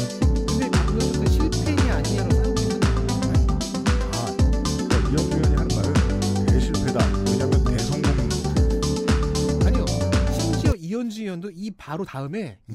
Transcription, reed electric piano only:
Already playing: G3 B3 F#4 A4
0.21 F#3 C4 D4 A4
0.99 F#3 C4 D4 A4
1.78 G3 B3 C4 A4
2.30 G3 B3 C4 A4
3.08 G3 B3 C4 G4
4.38 F#3 C4 D4 A4
5.17 F#3 C4 D4 A4
5.95 G3 B3 F#4 A4
6.47 G3 B3 F#4 A4
7.25 G3 B3 F#4 A4
8.55 F#3 C4 D4 A4
9.34 F#3 C4 D4 A4
10.13 G3 B3 C4 A4
10.64 G3 B3 C4 A4

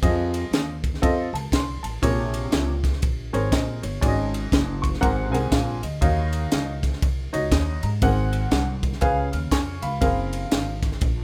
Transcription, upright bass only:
0.03 F2
0.51 D#2
1.03 F2
1.33 C#2
1.52 C2
1.84 A1
2.03 A#1
2.52 C#2
3.03 A#1
3.34 G#1
3.52 A#1
3.83 G1
4.03 G#1
4.52 F#1
5.03 G#1
5.33 C2
5.52 A#1
5.83 D2
6.02 D#2
6.53 C#2
7.03 C2
7.34 C#2
7.51 D#2
7.83 G#2
8.02 G#1
8.52 C2
9.02 C#2
9.33 D#2
9.51 F2
9.82 C#2
10.02 F#1
10.52 G#1
11.02 A#1

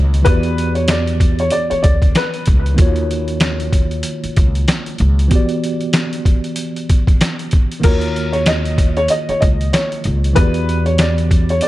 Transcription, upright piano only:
0.25 B4
0.75 C#5
0.90 D5
1.40 C#5
1.52 D5
1.70 C#5
1.83 D5
2.17 B4
7.84 A#4
8.33 C#5
8.48 D#5
8.97 C#5
9.10 D#5
9.29 C#5
9.40 D#5
9.73 C#5
10.36 B4
10.86 C#5
11.01 D5
11.50 C#5
11.62 D5

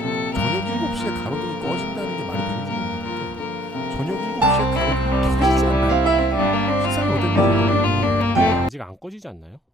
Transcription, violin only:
0.03 A4
0.35 A#4
0.66 A#4
0.98 A#4
1.32 A#4
1.63 A#4
1.98 A#4
2.34 A#4
2.68 A#4
3.04 A#4
3.38 A#4
3.73 A#4
4.10 A#4
4.44 G3
4.59 C4
4.76 E4
4.92 C4
5.12 G3
5.28 C4
5.42 E4
5.57 C4
5.72 G3
5.91 C4
6.05 E4
6.19 C4
6.34 G3
6.53 A#3
6.68 D4
6.85 F4
7.01 D4
7.19 A#3
7.36 G3
7.52 A#3
7.68 D4
7.84 F4
8.03 D4
8.21 A#3
8.38 A3
8.52 C4

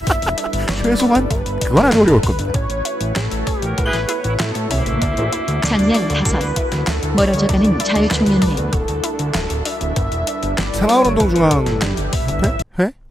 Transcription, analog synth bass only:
0.07 G1
0.22 E1
0.53 G1
0.69 G1
0.84 G1
1.15 G1
1.31 G1
1.46 G1
1.77 G1
1.92 G1
2.08 G1
2.39 G1
2.54 A1
2.70 A1
3.01 A1
3.16 A1
3.31 A1
3.62 A1
3.78 A2
3.93 A1
4.24 A1
4.40 A2
4.55 A2
4.86 A1
5.02 D2
5.17 A1
5.48 D2
5.63 D2
5.79 D2
6.10 D2
6.25 D2
6.41 D2
6.72 D2
6.87 D2
7.03 D2
7.34 D2
7.49 D2
7.64 D2
7.95 D2
8.11 D2
8.26 D2
8.57 D2
8.73 D1
8.88 D2
9.19 D2
9.35 D1
9.50 D1
9.81 D1
9.96 G1
10.12 E1
10.43 G1
10.58 G1
10.74 G1
11.05 G1
11.20 G1
11.36 G1
11.67 G1
11.82 G1
11.97 G1
12.28 G1
12.44 A1
12.59 A1

